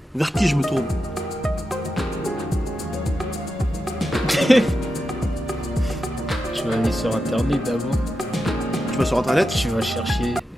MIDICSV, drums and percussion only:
0, 0, Header, 1, 2, 480
1, 0, Start_track
1, 0, Key_signature, -4, "minor"
1, 0, Tempo, 540541
1, 320, Time_signature, 4, 2, 24, 8
1, 9231, End_track
2, 0, Start_track
2, 0, Title_t, "Drums"
2, 317, Note_on_c, 9, 82, 85
2, 318, Note_on_c, 9, 64, 82
2, 319, Note_on_c, 9, 36, 115
2, 406, Note_off_c, 9, 82, 0
2, 407, Note_off_c, 9, 36, 0
2, 407, Note_off_c, 9, 64, 0
2, 444, Note_on_c, 9, 82, 54
2, 533, Note_off_c, 9, 82, 0
2, 559, Note_on_c, 9, 82, 91
2, 561, Note_on_c, 9, 61, 65
2, 648, Note_off_c, 9, 82, 0
2, 650, Note_off_c, 9, 61, 0
2, 681, Note_on_c, 9, 37, 82
2, 681, Note_on_c, 9, 61, 74
2, 682, Note_on_c, 9, 82, 55
2, 770, Note_off_c, 9, 37, 0
2, 770, Note_off_c, 9, 61, 0
2, 771, Note_off_c, 9, 82, 0
2, 796, Note_on_c, 9, 82, 63
2, 799, Note_on_c, 9, 60, 71
2, 799, Note_on_c, 9, 64, 73
2, 800, Note_on_c, 9, 36, 84
2, 885, Note_off_c, 9, 82, 0
2, 887, Note_off_c, 9, 60, 0
2, 887, Note_off_c, 9, 64, 0
2, 889, Note_off_c, 9, 36, 0
2, 924, Note_on_c, 9, 82, 45
2, 1013, Note_off_c, 9, 82, 0
2, 1035, Note_on_c, 9, 82, 87
2, 1038, Note_on_c, 9, 37, 90
2, 1124, Note_off_c, 9, 82, 0
2, 1127, Note_off_c, 9, 37, 0
2, 1164, Note_on_c, 9, 82, 52
2, 1253, Note_off_c, 9, 82, 0
2, 1277, Note_on_c, 9, 64, 75
2, 1278, Note_on_c, 9, 82, 68
2, 1281, Note_on_c, 9, 36, 109
2, 1366, Note_off_c, 9, 64, 0
2, 1367, Note_off_c, 9, 82, 0
2, 1370, Note_off_c, 9, 36, 0
2, 1403, Note_on_c, 9, 82, 57
2, 1404, Note_on_c, 9, 60, 52
2, 1492, Note_off_c, 9, 60, 0
2, 1492, Note_off_c, 9, 82, 0
2, 1518, Note_on_c, 9, 37, 91
2, 1522, Note_on_c, 9, 82, 96
2, 1606, Note_off_c, 9, 37, 0
2, 1610, Note_off_c, 9, 82, 0
2, 1641, Note_on_c, 9, 82, 59
2, 1645, Note_on_c, 9, 61, 69
2, 1730, Note_off_c, 9, 82, 0
2, 1734, Note_off_c, 9, 61, 0
2, 1756, Note_on_c, 9, 39, 93
2, 1756, Note_on_c, 9, 60, 76
2, 1757, Note_on_c, 9, 36, 85
2, 1760, Note_on_c, 9, 82, 69
2, 1844, Note_off_c, 9, 60, 0
2, 1845, Note_off_c, 9, 39, 0
2, 1846, Note_off_c, 9, 36, 0
2, 1849, Note_off_c, 9, 82, 0
2, 1884, Note_on_c, 9, 82, 57
2, 1973, Note_off_c, 9, 82, 0
2, 1998, Note_on_c, 9, 82, 98
2, 2087, Note_off_c, 9, 82, 0
2, 2123, Note_on_c, 9, 82, 49
2, 2211, Note_off_c, 9, 82, 0
2, 2238, Note_on_c, 9, 64, 83
2, 2238, Note_on_c, 9, 82, 88
2, 2239, Note_on_c, 9, 36, 115
2, 2327, Note_off_c, 9, 64, 0
2, 2327, Note_off_c, 9, 82, 0
2, 2328, Note_off_c, 9, 36, 0
2, 2365, Note_on_c, 9, 82, 55
2, 2453, Note_off_c, 9, 82, 0
2, 2480, Note_on_c, 9, 82, 96
2, 2481, Note_on_c, 9, 61, 65
2, 2569, Note_off_c, 9, 82, 0
2, 2570, Note_off_c, 9, 61, 0
2, 2601, Note_on_c, 9, 61, 75
2, 2604, Note_on_c, 9, 82, 54
2, 2690, Note_off_c, 9, 61, 0
2, 2693, Note_off_c, 9, 82, 0
2, 2718, Note_on_c, 9, 60, 74
2, 2718, Note_on_c, 9, 64, 72
2, 2718, Note_on_c, 9, 82, 67
2, 2721, Note_on_c, 9, 36, 88
2, 2806, Note_off_c, 9, 82, 0
2, 2807, Note_off_c, 9, 60, 0
2, 2807, Note_off_c, 9, 64, 0
2, 2809, Note_off_c, 9, 36, 0
2, 2844, Note_on_c, 9, 37, 97
2, 2845, Note_on_c, 9, 82, 47
2, 2933, Note_off_c, 9, 37, 0
2, 2934, Note_off_c, 9, 82, 0
2, 2956, Note_on_c, 9, 82, 91
2, 3045, Note_off_c, 9, 82, 0
2, 3084, Note_on_c, 9, 82, 53
2, 3172, Note_off_c, 9, 82, 0
2, 3197, Note_on_c, 9, 64, 75
2, 3198, Note_on_c, 9, 82, 65
2, 3201, Note_on_c, 9, 36, 113
2, 3286, Note_off_c, 9, 64, 0
2, 3286, Note_off_c, 9, 82, 0
2, 3289, Note_off_c, 9, 36, 0
2, 3323, Note_on_c, 9, 60, 52
2, 3323, Note_on_c, 9, 82, 55
2, 3412, Note_off_c, 9, 60, 0
2, 3412, Note_off_c, 9, 82, 0
2, 3437, Note_on_c, 9, 37, 90
2, 3441, Note_on_c, 9, 82, 95
2, 3526, Note_off_c, 9, 37, 0
2, 3530, Note_off_c, 9, 82, 0
2, 3560, Note_on_c, 9, 82, 59
2, 3561, Note_on_c, 9, 38, 67
2, 3565, Note_on_c, 9, 61, 68
2, 3649, Note_off_c, 9, 82, 0
2, 3650, Note_off_c, 9, 38, 0
2, 3653, Note_off_c, 9, 61, 0
2, 3676, Note_on_c, 9, 39, 88
2, 3676, Note_on_c, 9, 60, 72
2, 3677, Note_on_c, 9, 36, 87
2, 3680, Note_on_c, 9, 82, 69
2, 3764, Note_off_c, 9, 60, 0
2, 3765, Note_off_c, 9, 36, 0
2, 3765, Note_off_c, 9, 39, 0
2, 3769, Note_off_c, 9, 82, 0
2, 3804, Note_on_c, 9, 82, 58
2, 3893, Note_off_c, 9, 82, 0
2, 3918, Note_on_c, 9, 82, 100
2, 3919, Note_on_c, 9, 38, 69
2, 4007, Note_off_c, 9, 38, 0
2, 4007, Note_off_c, 9, 82, 0
2, 4043, Note_on_c, 9, 82, 49
2, 4132, Note_off_c, 9, 82, 0
2, 4158, Note_on_c, 9, 64, 87
2, 4158, Note_on_c, 9, 82, 85
2, 4159, Note_on_c, 9, 36, 116
2, 4246, Note_off_c, 9, 64, 0
2, 4247, Note_off_c, 9, 36, 0
2, 4247, Note_off_c, 9, 82, 0
2, 4284, Note_on_c, 9, 82, 57
2, 4373, Note_off_c, 9, 82, 0
2, 4399, Note_on_c, 9, 82, 91
2, 4401, Note_on_c, 9, 61, 66
2, 4488, Note_off_c, 9, 82, 0
2, 4490, Note_off_c, 9, 61, 0
2, 4521, Note_on_c, 9, 37, 82
2, 4521, Note_on_c, 9, 61, 71
2, 4522, Note_on_c, 9, 82, 54
2, 4610, Note_off_c, 9, 37, 0
2, 4610, Note_off_c, 9, 61, 0
2, 4611, Note_off_c, 9, 82, 0
2, 4636, Note_on_c, 9, 82, 64
2, 4638, Note_on_c, 9, 60, 73
2, 4638, Note_on_c, 9, 64, 72
2, 4640, Note_on_c, 9, 36, 87
2, 4725, Note_off_c, 9, 82, 0
2, 4727, Note_off_c, 9, 60, 0
2, 4727, Note_off_c, 9, 64, 0
2, 4729, Note_off_c, 9, 36, 0
2, 4763, Note_on_c, 9, 82, 48
2, 4852, Note_off_c, 9, 82, 0
2, 4874, Note_on_c, 9, 82, 85
2, 4878, Note_on_c, 9, 37, 88
2, 4963, Note_off_c, 9, 82, 0
2, 4966, Note_off_c, 9, 37, 0
2, 5004, Note_on_c, 9, 82, 52
2, 5092, Note_off_c, 9, 82, 0
2, 5116, Note_on_c, 9, 64, 77
2, 5118, Note_on_c, 9, 82, 69
2, 5121, Note_on_c, 9, 36, 112
2, 5205, Note_off_c, 9, 64, 0
2, 5207, Note_off_c, 9, 82, 0
2, 5210, Note_off_c, 9, 36, 0
2, 5243, Note_on_c, 9, 60, 55
2, 5243, Note_on_c, 9, 82, 55
2, 5332, Note_off_c, 9, 60, 0
2, 5332, Note_off_c, 9, 82, 0
2, 5358, Note_on_c, 9, 37, 93
2, 5362, Note_on_c, 9, 82, 97
2, 5447, Note_off_c, 9, 37, 0
2, 5451, Note_off_c, 9, 82, 0
2, 5481, Note_on_c, 9, 82, 61
2, 5484, Note_on_c, 9, 61, 68
2, 5570, Note_off_c, 9, 82, 0
2, 5573, Note_off_c, 9, 61, 0
2, 5595, Note_on_c, 9, 60, 73
2, 5596, Note_on_c, 9, 39, 94
2, 5597, Note_on_c, 9, 36, 86
2, 5600, Note_on_c, 9, 82, 70
2, 5684, Note_off_c, 9, 39, 0
2, 5684, Note_off_c, 9, 60, 0
2, 5686, Note_off_c, 9, 36, 0
2, 5689, Note_off_c, 9, 82, 0
2, 5724, Note_on_c, 9, 82, 57
2, 5813, Note_off_c, 9, 82, 0
2, 5839, Note_on_c, 9, 82, 99
2, 5928, Note_off_c, 9, 82, 0
2, 5963, Note_on_c, 9, 82, 50
2, 6052, Note_off_c, 9, 82, 0
2, 6077, Note_on_c, 9, 64, 84
2, 6078, Note_on_c, 9, 82, 87
2, 6079, Note_on_c, 9, 36, 114
2, 6166, Note_off_c, 9, 64, 0
2, 6167, Note_off_c, 9, 82, 0
2, 6168, Note_off_c, 9, 36, 0
2, 6205, Note_on_c, 9, 82, 59
2, 6294, Note_off_c, 9, 82, 0
2, 6319, Note_on_c, 9, 82, 92
2, 6320, Note_on_c, 9, 61, 65
2, 6408, Note_off_c, 9, 82, 0
2, 6409, Note_off_c, 9, 61, 0
2, 6441, Note_on_c, 9, 61, 72
2, 6443, Note_on_c, 9, 82, 56
2, 6530, Note_off_c, 9, 61, 0
2, 6532, Note_off_c, 9, 82, 0
2, 6557, Note_on_c, 9, 82, 69
2, 6558, Note_on_c, 9, 60, 75
2, 6558, Note_on_c, 9, 64, 70
2, 6560, Note_on_c, 9, 36, 84
2, 6646, Note_off_c, 9, 60, 0
2, 6646, Note_off_c, 9, 64, 0
2, 6646, Note_off_c, 9, 82, 0
2, 6649, Note_off_c, 9, 36, 0
2, 6684, Note_on_c, 9, 37, 95
2, 6685, Note_on_c, 9, 82, 44
2, 6773, Note_off_c, 9, 37, 0
2, 6773, Note_off_c, 9, 82, 0
2, 6796, Note_on_c, 9, 82, 87
2, 6885, Note_off_c, 9, 82, 0
2, 6925, Note_on_c, 9, 82, 49
2, 7014, Note_off_c, 9, 82, 0
2, 7037, Note_on_c, 9, 64, 75
2, 7039, Note_on_c, 9, 82, 65
2, 7041, Note_on_c, 9, 36, 117
2, 7126, Note_off_c, 9, 64, 0
2, 7128, Note_off_c, 9, 82, 0
2, 7130, Note_off_c, 9, 36, 0
2, 7163, Note_on_c, 9, 82, 59
2, 7164, Note_on_c, 9, 60, 53
2, 7252, Note_off_c, 9, 82, 0
2, 7253, Note_off_c, 9, 60, 0
2, 7278, Note_on_c, 9, 37, 97
2, 7282, Note_on_c, 9, 82, 97
2, 7367, Note_off_c, 9, 37, 0
2, 7371, Note_off_c, 9, 82, 0
2, 7401, Note_on_c, 9, 82, 61
2, 7402, Note_on_c, 9, 38, 64
2, 7406, Note_on_c, 9, 61, 69
2, 7490, Note_off_c, 9, 82, 0
2, 7491, Note_off_c, 9, 38, 0
2, 7495, Note_off_c, 9, 61, 0
2, 7516, Note_on_c, 9, 39, 88
2, 7517, Note_on_c, 9, 36, 89
2, 7517, Note_on_c, 9, 60, 74
2, 7520, Note_on_c, 9, 82, 71
2, 7605, Note_off_c, 9, 39, 0
2, 7606, Note_off_c, 9, 36, 0
2, 7606, Note_off_c, 9, 60, 0
2, 7609, Note_off_c, 9, 82, 0
2, 7644, Note_on_c, 9, 82, 56
2, 7733, Note_off_c, 9, 82, 0
2, 7758, Note_on_c, 9, 37, 91
2, 7758, Note_on_c, 9, 38, 65
2, 7758, Note_on_c, 9, 82, 95
2, 7847, Note_off_c, 9, 37, 0
2, 7847, Note_off_c, 9, 38, 0
2, 7847, Note_off_c, 9, 82, 0
2, 7883, Note_on_c, 9, 82, 52
2, 7972, Note_off_c, 9, 82, 0
2, 7998, Note_on_c, 9, 64, 83
2, 7998, Note_on_c, 9, 82, 89
2, 7999, Note_on_c, 9, 36, 118
2, 8087, Note_off_c, 9, 64, 0
2, 8087, Note_off_c, 9, 82, 0
2, 8088, Note_off_c, 9, 36, 0
2, 8124, Note_on_c, 9, 82, 55
2, 8213, Note_off_c, 9, 82, 0
2, 8240, Note_on_c, 9, 82, 93
2, 8242, Note_on_c, 9, 61, 66
2, 8329, Note_off_c, 9, 82, 0
2, 8330, Note_off_c, 9, 61, 0
2, 8362, Note_on_c, 9, 37, 86
2, 8362, Note_on_c, 9, 61, 74
2, 8363, Note_on_c, 9, 82, 57
2, 8451, Note_off_c, 9, 37, 0
2, 8451, Note_off_c, 9, 61, 0
2, 8452, Note_off_c, 9, 82, 0
2, 8477, Note_on_c, 9, 82, 63
2, 8479, Note_on_c, 9, 60, 69
2, 8479, Note_on_c, 9, 64, 72
2, 8480, Note_on_c, 9, 36, 84
2, 8565, Note_off_c, 9, 82, 0
2, 8568, Note_off_c, 9, 60, 0
2, 8568, Note_off_c, 9, 64, 0
2, 8569, Note_off_c, 9, 36, 0
2, 8603, Note_on_c, 9, 82, 45
2, 8692, Note_off_c, 9, 82, 0
2, 8715, Note_on_c, 9, 82, 85
2, 8719, Note_on_c, 9, 37, 91
2, 8804, Note_off_c, 9, 82, 0
2, 8808, Note_off_c, 9, 37, 0
2, 8845, Note_on_c, 9, 82, 52
2, 8934, Note_off_c, 9, 82, 0
2, 8958, Note_on_c, 9, 64, 74
2, 8959, Note_on_c, 9, 82, 65
2, 8961, Note_on_c, 9, 36, 112
2, 9046, Note_off_c, 9, 64, 0
2, 9048, Note_off_c, 9, 82, 0
2, 9050, Note_off_c, 9, 36, 0
2, 9083, Note_on_c, 9, 82, 59
2, 9084, Note_on_c, 9, 60, 53
2, 9172, Note_off_c, 9, 82, 0
2, 9173, Note_off_c, 9, 60, 0
2, 9198, Note_on_c, 9, 37, 99
2, 9203, Note_on_c, 9, 82, 96
2, 9231, Note_off_c, 9, 37, 0
2, 9231, Note_off_c, 9, 82, 0
2, 9231, End_track
0, 0, End_of_file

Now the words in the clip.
Vers qui je me tourne Tu vas aller sur internet d'abord. Tu vas sur internet, Tu vas chercher